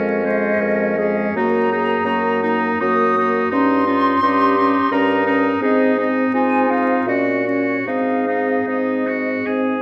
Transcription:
Already playing: F2 G#3 C#4 A#4 D#5
0.25 G#3 C#4 C5
0.60 F2 A#4
0.98 G#3 C#4 G#4
1.35 F#2 A#3 D#4 F#4 A#5
1.71 A#3 D#4 G#4
2.05 F#2 A#3 D#4 F#4
2.43 A#3 D#4
2.80 F#2 A#3 D#4 F#4 D#6
3.18 A#3 D#4
3.51 G2 C#4 D#4 C6
3.87 C#4 D#4 F4
4.22 G2 C#4 D#4 G4
4.58 C#4 D#4
4.91 G2 C#4 D#4 A#4 A#5
5.26 C#4 D#4
5.60 G#2 C4 D#4 G#4 D#5
5.97 C4 D#4
6.33 G#2 C4 D#4 F4 G#5
6.70 C4 D#4 F5
7.07 A#2 C#4 F#4 D#5
7.46 C#4 F#4 C#5
7.87 G#2 C4 D#4 G#4 F5
8.27 C4 D#4
8.67 G#2 C4 D#4 D#5
9.07 C4 F#4
9.46 G#2 C4 G#4

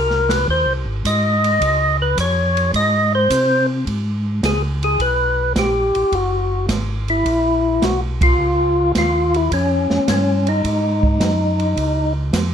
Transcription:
Already playing: C2 A#4
0.10 snare
0.29 B4, snare, ride
0.48 D#2 C5, kick
0.66 C2
0.85 G#1
1.04 G#2 D#5, kick, hi-hat pedal, ride
1.44 ride
1.61 C#2, kick, ride
2.02 B4
2.17 F2 C#5, kick, hi-hat pedal, ride
2.57 ride
2.73 G#2 D#5, kick, ride
3.15 C5
3.30 C3, kick, hi-hat pedal, ride
3.86 G#2, kick, ride
4.43 C#2 G#4, kick, snare, hi-hat pedal, ride
4.83 G#4, ride
4.99 B1 B4, kick, ride
5.55 A#1 G4, kick, snare, hi-hat pedal, ride
5.95 A#1, ride
6.12 F#1 F#4, kick, ride
6.68 G#1, kick, snare, hi-hat pedal, ride
7.08 E4, ride
7.25 A#1, kick, ride
7.82 B1 F#4, kick, snare, hi-hat pedal, ride
8.21 F4, kick, ride
8.38 C#2
8.95 D#2 F4, kick, snare, hi-hat pedal, ride
9.34 E4, ride
9.51 F2 C#4, kick, ride
9.90 F2, snare
10.08 G2 C#4, kick, snare, hi-hat pedal, ride
10.47 D#4, ride
10.64 G#2, kick, ride
11.03 kick
11.20 F#2, kick, snare, hi-hat pedal, ride
11.60 ride
11.76 C#2, kick, ride
12.33 F2, kick, snare, hi-hat pedal, ride

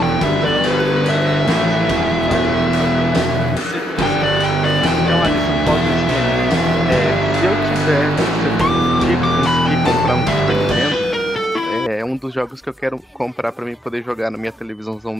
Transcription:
Already playing: E1 E2 B2 E3
0.03 G5
0.21 G1 G2 D3 G3 E5, kick, ride
0.45 D5
0.64 B4, ride
1.06 E5, ride
1.46 A1 A2 E3 A3, snare, ride
1.88 E1 E2 B2 E3, kick, ride
2.31 kick, ride
2.73 ride
3.15 E1 E2 B2, snare, ride
3.57 ride
3.98 G1 G2 D3 G3, kick, ride
4.02 G5
4.23 D5
4.40 G5, ride
4.63 D5, snare
4.82 E1 E2 B2 E3 G5, snare, ride
5.07 D5
5.24 D2 D3 A3 D4 E5, kick, ride
5.66 E1 E2 B2 E3, kick, crash
6.07 B1 B2 F#3 B3, ride
6.50 E1 E2 B2 E3, snare, ride
6.92 G1 G2 D3 G3, kick, ride
7.34 ride
7.76 ride
8.16 A1 A2 E3 A3, snare, ride
8.59 E1 E2 B2 E3 D6, kick, ride
9.01 kick, ride
9.24 D6
9.43 B5, ride
9.66 G5
9.85 E1 E2 B2 A5, snare, ride
10.08 G5
10.26 G1 G2 D3 G3 E5, kick, ride
10.50 B4
10.69 D5, kick, crash
10.92 B4
11.13 A#4
11.36 A4
11.55 E4

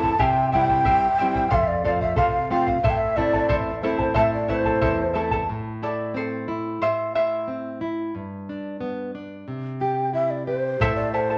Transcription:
Already playing: E2 A3 C4 E4 A5
0.03 E4 A4 A5, bombo low
0.19 C3 E4 G4 C5 E5 G5 G#5, bombo low
0.52 G3 C4 E4 C5 E5 G5, bombo low
0.69 E4 C5 G5, bombo low
0.84 G2 E4 G4 C5 E5 G5, bombo low
1.18 G3 C4 E4 C5 E5 G5
1.34 E4 C5 G5, bombo low
1.50 F2 A4 C5 E5 F5, bombo low
1.68 D5
1.84 A3 C4 F4 A4 C5 D5 F5, bombo low
2.00 C5 E5 F5, bombo low
2.16 C3 A4 C5 F5, bombo low
2.50 A3 C4 F4 A4 C5 F5 G5
2.66 C5 F5, bombo low
2.83 A2 E4 A4 C5 E5 A5, bombo low
2.90 G5
2.97 E5
3.16 A3 C4 E4 A4 D5 E5 A5, bombo low
3.33 E4 A4 A5, bombo low
3.49 E2 E4 A4 C5 E5 A5, bombo low
3.82 A3 C4 E4 A4 C5 E5 A5
3.99 E4 A4 A5, bombo low
4.14 A2 E4 A4 C5 E5 A5, bombo low
4.33 D5
4.48 A3 C4 E4 A4 C5 E5 A5, bombo low
4.65 E4 A4 A5, bombo low
4.81 E2 E4 A4 C5 E5 A5, bombo low
5.14 A3 C4 E4 A4 E5 A5
5.31 E4 A4 A5, bombo low
5.49 A2
5.83 E4 A4 D5
6.14 C4 A4 C5
6.48 E4
6.82 A2 C5 E5
7.15 E4 C5 E5
7.48 C4
7.81 E4
8.15 G2
8.49 D4
8.81 B3
9.15 D4
9.48 C3
9.81 G4 G5
10.13 E4 E5
10.30 D5
10.46 G4 C5
10.80 A2 E4 A4 C5 E5 A5, bombo low
10.96 D5
11.13 E4 A4 C5 E5 A5
11.30 E4 A4 A5

